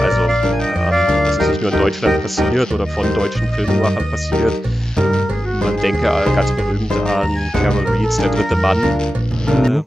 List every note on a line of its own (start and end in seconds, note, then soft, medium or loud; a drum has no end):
0.00 0.26 A#4 medium
0.00 0.26 D5 loud
0.11 0.63 A#1 medium
0.11 cowbell loud
0.11 high conga soft
0.11 long guiro medium
0.28 0.51 D5 medium
0.28 0.51 F5 medium
0.43 0.66 D4 medium
0.43 0.66 F4 medium
0.43 0.66 A#4 medium
0.43 cowbell medium
0.43 high conga medium
0.43 short guiro medium
0.52 0.59 G#5 medium
0.59 0.90 D#5 medium
0.59 0.89 G5 loud
0.59 short guiro medium
0.76 1.02 F2 medium
0.76 cowbell medium
0.76 high conga soft
0.76 long guiro medium
0.91 1.37 D5 medium
0.91 1.42 F5 loud
1.07 1.34 D2 loud
1.07 1.31 D4 medium
1.07 1.31 F4 medium
1.07 1.31 A#4 medium
1.07 cowbell medium
1.07 high conga medium
1.07 short guiro medium
1.25 short guiro medium
1.39 1.53 D#2 loud
1.39 1.51 D#4 loud
1.39 1.51 G4 loud
1.39 1.50 A#4 loud
1.39 1.51 A#4 medium
1.39 1.51 D#5 loud
1.39 1.50 G5 loud
1.39 high conga loud
1.39 high timbale medium
1.39 long guiro loud
1.71 1.86 D#2 loud
1.71 1.83 D#4 medium
1.71 1.83 G4 medium
1.71 1.83 A#4 loud
1.71 1.83 A#4 medium
1.71 1.82 D#5 loud
1.71 1.82 G5 medium
1.71 high conga loud
1.71 high timbale medium
1.71 long guiro medium
2.05 2.18 D#2 medium
2.05 2.16 D#4 medium
2.05 2.16 G4 medium
2.05 2.16 A#4 medium
2.05 2.16 A#4 loud
2.05 2.16 D#5 loud
2.05 2.16 G5 loud
2.05 high conga medium
2.05 high timbale loud
2.05 long guiro loud
2.37 2.50 D#2 medium
2.37 2.48 D#4 loud
2.37 2.48 G4 loud
2.37 2.48 A#4 medium
2.37 2.48 D#5 medium
2.37 2.48 G5 loud
2.37 high conga loud
2.37 high timbale loud
2.37 long guiro medium
2.70 3.22 D#2 medium
2.70 cowbell loud
2.70 high conga soft
2.70 long guiro medium
2.86 3.02 D#5 medium
3.02 3.25 D#4 medium
3.02 3.26 G4 medium
3.02 3.26 A#4 medium
3.02 3.34 C5 medium
3.02 cowbell medium
3.02 high conga medium
3.02 short guiro medium
3.19 short guiro medium
3.35 3.61 A#1 medium
3.35 3.50 D#5 medium
3.35 cowbell medium
3.35 high conga soft
3.35 long guiro medium
3.51 3.67 D#5 medium
3.64 3.93 G2 medium
3.64 3.66 D5 medium
3.68 3.90 D#4 medium
3.68 3.90 G4 medium
3.68 3.91 A#4 medium
3.68 4.30 D#5 medium
3.68 cowbell medium
3.68 high conga medium
3.68 low timbale medium
3.68 short guiro medium
3.84 short guiro medium
4.00 4.52 D#2 medium
4.00 cowbell loud
4.00 high conga soft
4.00 long guiro medium
4.32 4.55 D#4 medium
4.32 4.55 G4 medium
4.32 4.55 A#4 loud
4.32 cowbell medium
4.32 high conga medium
4.32 short guiro medium
4.48 short guiro medium
4.64 4.91 A#1 medium
4.64 cowbell medium
4.64 high conga soft
4.64 long guiro medium
4.96 5.23 G2 loud
4.96 5.19 D#4 medium
4.96 5.20 G4 medium
4.96 5.19 A#4 medium
4.96 5.29 A#4 medium
4.96 cowbell medium
4.96 high conga medium
4.96 low conga medium
4.96 low timbale medium
4.96 short guiro medium
5.13 short guiro medium
5.29 5.81 G#1 loud
5.29 5.45 G#4 medium
5.29 cowbell loud
5.29 high conga soft
5.29 long guiro medium
5.45 5.60 F#4 medium
5.61 5.84 D#4 medium
5.61 5.84 G#4 medium
5.61 5.75 G#4 medium
5.61 5.84 C5 medium
5.61 cowbell medium
5.61 high conga medium
5.61 short guiro medium
5.77 6.71 G#4 loud
5.77 short guiro medium
5.93 6.19 D#2 medium
5.93 cowbell medium
5.93 high conga soft
5.93 long guiro medium
6.25 6.52 C2 loud
6.25 6.48 D#4 medium
6.25 6.48 G#4 medium
6.25 6.49 C5 loud
6.25 cowbell medium
6.25 high conga medium
6.25 low timbale medium
6.25 short guiro medium
6.41 short guiro medium
6.57 7.10 G#1 medium
6.57 cowbell loud
6.57 high conga soft
6.57 long guiro medium
6.90 7.13 D#4 medium
6.90 7.13 G#4 medium
6.90 7.13 C5 medium
6.90 cowbell medium
6.90 high conga medium
6.90 short guiro medium
7.06 7.37 A#5 loud
7.06 short guiro medium
7.21 7.48 D#2 loud
7.21 cowbell medium
7.21 high conga soft
7.21 long guiro medium
7.36 7.53 G#5 medium
7.53 7.81 C2 medium
7.53 7.77 D#4 medium
7.53 7.77 G#4 medium
7.53 7.77 C5 medium
7.53 7.70 F#5 medium
7.53 cowbell medium
7.53 high conga medium
7.53 low conga medium
7.53 low timbale medium
7.53 short guiro medium
7.69 7.86 D#5 medium
7.69 short guiro medium
7.85 8.39 A#1 medium
7.85 8.01 A#4 medium
7.85 cowbell loud
7.85 high conga soft
7.85 long guiro medium
8.02 8.18 A4 medium
8.18 8.41 D4 medium
8.18 8.41 F4 medium
8.18 8.34 G#4 medium
8.18 8.42 A#4 medium
8.18 cowbell medium
8.18 high conga medium
8.18 short guiro medium
8.34 8.97 A#4 loud
8.34 short guiro medium
8.51 8.77 F2 medium
8.51 cowbell medium
8.51 high conga soft
8.51 long guiro medium
8.83 9.09 D2 medium
8.83 9.06 D4 medium
8.83 9.06 F4 medium
8.83 9.06 A#4 medium
8.83 cowbell medium
8.83 high conga medium
8.83 short guiro medium
8.99 short guiro medium
9.15 9.67 A#1 loud
9.15 cowbell loud
9.15 high conga soft
9.15 long guiro medium
9.31 low conga medium
9.47 9.68 D4 medium
9.47 9.68 F4 medium
9.47 9.68 A#4 medium
9.47 cowbell medium
9.47 high conga medium
9.47 short guiro medium
9.63 9.68 A#5 loud
9.63 short guiro medium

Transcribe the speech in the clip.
Also ähm, das ist nicht nur in Deutschland passiert oder von deutschen Filmemachern passiert. Man denke äh, ganz berühmt an Carol Reeds Der dritte Mann, äh, mhm.